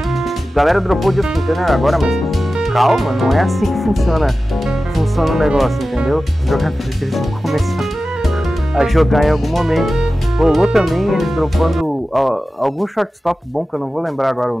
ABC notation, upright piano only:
X:1
M:4/4
L:1/8
Q:"Swing" 1/4=183
K:Ebdor
V:1 name="Upright piano"
z4 z [F,B,EAc] z2 | z2 [F,B,EAc] z [=D,=G,CF=A] [E,_A,_D_GB]2 z | z3 [D,G,CFA]3 [D,G,CFA]2 | [K:Bbphr] [F,B,EAd] z2 [A,DGcf] z4 |
[E,A,DGc] z6 [E,A,DGc] | z3 [F,B,EAd] z4 | z2 [G,CFBe]3 z2 [A,DGcf] | z3 [F,B,EAd] z4 |
z3 [E,A,DGc] z2 [G,CFBe] z |]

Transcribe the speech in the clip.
A galera dropou Justin Turner agora, mas calma, não é assim que funciona, funciona o negócio, entendeu? Os jogadores eles vão começar a jogar em algum momento. Rolou também eles dropando ó, algum shortstop bom, que eu não vou lembrar agora o